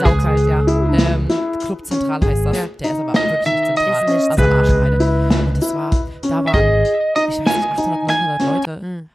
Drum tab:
HH |xxxxxxx|xxxxxxx|xxxxxxx|xxxxxxx|
SD |---oo--|-o-o---|---o---|---o-oo|
BD |o------|o------|oo---o-|o------|